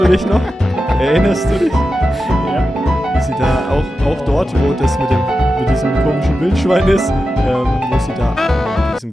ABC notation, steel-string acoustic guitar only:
X:1
M:4/4
L:1/8
Q:"Swing" 1/4=213
K:A
V:1 name="Steel-string acoustic guitar"
[D,F,B,FA] [B,FA] [F,B,FA] [B,FA] [D,F,B,FA] [B,FA] [F,B,FA] [B,FA] | [A,,E,F,A,CA] [F,A,CA] [F,A,CA] [F,A,CA] [A,,E,F,A,CA] [F,A,CA] [F,A,CA] [F,A,CA] | [A,,E,F,A,CA] [F,A,CA] [F,A,CA] [F,A,CA] [A,,E,F,A,CA] [F,A,CA] [F,A,CA] [F,A,CA] | [E,G,B,CG] [B,CG] [G,B,CG] [B,CG] [E,G,B,CG] [B,CG] [G,B,CG] [B,CG] |
[D,F,B,FA] [B,FA] [F,B,FA] [B,FA] [D,F,B,FA] [B,FA] [F,B,FA] [B,FA] | [A,,E,F,A,CF] [F,A,CF] [F,A,CF] [F,A,CF] [A,,E,F,A,CF] [F,A,CF] [F,A,CF] [F,A,CF] | [E,G,B,CG] [B,CG] [G,B,CG] [B,CG] [E,G,B,CG] [B,CG] [G,B,CG] [B,CG] | [A,,E,F,A,CF] [F,A,CF] [F,A,CF] [F,A,CF] [A,,E,F,A,CF] [F,A,CF] [F,A,CF] [A,CF] |]